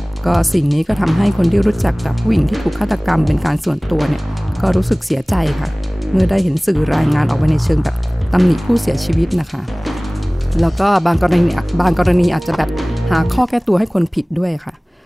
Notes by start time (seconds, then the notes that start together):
Already playing: G#1
0.16 closed hi-hat
0.34 kick, closed hi-hat
0.53 closed hi-hat, shaker
0.71 closed hi-hat
0.89 G#1, snare
1.08 A#1, snare, closed hi-hat
1.18 snare
1.26 closed hi-hat
1.44 closed hi-hat
1.55 kick
1.63 A#1, closed hi-hat
1.74 shaker
1.81 kick, closed hi-hat
1.99 closed hi-hat, shaker
2.18 closed hi-hat
2.36 G#1, kick, snare
2.54 snare, closed hi-hat
2.73 closed hi-hat, shaker
2.91 closed hi-hat
3.09 closed hi-hat
3.27 kick, closed hi-hat
3.46 closed hi-hat, shaker
3.64 closed hi-hat
3.82 G#1, snare
4.01 snare, closed hi-hat
4.11 snare
4.19 closed hi-hat
4.37 closed hi-hat
4.48 kick
4.55 A#1, closed hi-hat
4.66 shaker
4.73 A#1, kick, closed hi-hat
4.92 closed hi-hat, shaker
5.10 closed hi-hat
5.29 G#1, kick, snare
5.47 snare, closed hi-hat
5.65 closed hi-hat, shaker
5.84 closed hi-hat
6.02 closed hi-hat
6.20 kick, closed hi-hat
6.38 closed hi-hat, shaker
6.57 closed hi-hat
6.75 G#1, snare
6.93 A#1, snare, closed hi-hat
7.04 snare
7.12 closed hi-hat
7.30 closed hi-hat
7.41 kick
7.48 A#1, closed hi-hat
7.59 shaker
7.66 kick, closed hi-hat
7.85 closed hi-hat, shaker
8.03 closed hi-hat
8.21 G#1, kick, snare
8.40 snare, closed hi-hat
8.58 closed hi-hat, shaker
8.76 closed hi-hat
8.95 closed hi-hat
9.13 kick, closed hi-hat
9.31 closed hi-hat, shaker
9.50 closed hi-hat
9.68 G#1, snare, closed hi-hat
9.86 snare, closed hi-hat
9.97 snare, shaker
10.04 closed hi-hat
10.15 shaker
10.23 F1, closed hi-hat
10.41 F1, closed hi-hat
10.52 shaker
10.59 A#1 A#3 F4 A#4 A#5, kick, closed hi-hat, crash
10.77 closed hi-hat, shaker
10.96 closed hi-hat
11.14 G#1, kick, snare
11.32 snare, closed hi-hat
11.51 closed hi-hat, shaker
11.69 closed hi-hat
11.87 closed hi-hat
12.05 kick, closed hi-hat
12.24 closed hi-hat, shaker
12.42 closed hi-hat
12.60 G#1, snare
12.78 A#1, snare, closed hi-hat
12.89 snare
12.97 closed hi-hat
13.15 closed hi-hat
13.26 kick
13.33 A#1, closed hi-hat